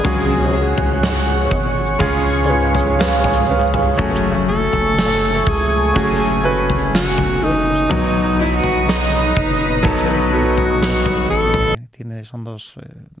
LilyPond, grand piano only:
<<
  \new Staff \with { instrumentName = "Grand piano" } { \time 4/4 \key fis \minor \tempo 4 = 62 << { r2 r8 <eis' b'>16 <gis' cis''>16 <b' eis''>16 <cis'' gis''>16 <b' eis''>16 <gis' cis''>16~ | <gis' cis''>16 r2. r8. | r1 | } \\ { <gis cis' fis' gis'>2 <gis cis' eis' gis'>8 r4. | <a cis' fis'>2 <a cis' fis' gis'>8 <a cis' fis' b'>4. | <fis b dis' fis'>2 <fis b dis' a'>8 <fis b dis' a'>4. | } >> }
  \new Staff \with { instrumentName = "Grand piano" } { \clef bass \time 4/4 \key fis \minor cis4. r8 cis4. r8 | r1 | b,4. r2 r8 | }
>>